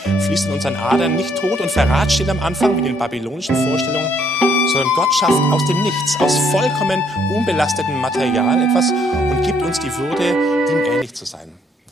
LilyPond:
<<
  \new Staff \with { instrumentName = "Violin" } { \time 4/4 \key g \major \tempo 4 = 66 d''2.~ d''8 r8 | e''8. d'''8. c'''8 b''4 a''4 | a''4 g''2 r4 | }
  \new Staff \with { instrumentName = "Violin" } { \time 4/4 \key g \major r4 g'4 r4 g'4 | r4 g'4 g'4 fis'4 | r4 g'4 r4 g'4 | }
  \new Staff \with { instrumentName = "Viola" } { \time 4/4 \key g \major r4 b4 r4 b4 | r4 b4 b4 c'4 | r4 b8. fis'8. e'8 d'4 | }
  \new Staff \with { instrumentName = "Cello" } { \clef bass \time 4/4 \key g \major g,4 r4 d,4 r4 | c4 r4 d4 d4 | g,4 r4 d,4 b'4 | }
>>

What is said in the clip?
fließt in unseren Adern, nicht Tod und Verrat stehen am Anfang, wie in den babylonischen Vorstellungen, sondern Gott schafft aus dem Nichts, aus vollkommen unbelastetem Material etwas und gibt uns die Würde, ihm ähnlich zu sein.